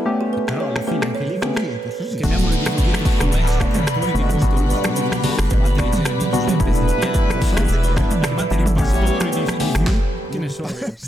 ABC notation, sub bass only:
X:1
M:4/4
L:1/16
Q:"Swing 16ths" 1/4=110
K:D
V:1 name="Sub bass" clef=bass
z16 | D,,,3 z4 E,,, D,,,3 z3 F,,,2 | G,,,3 z4 F,,, G,,,3 z4 z | E,,,3 z4 F,,, E,,,3 z3 G,,,2 |
A,,,3 z4 G,,, z8 |]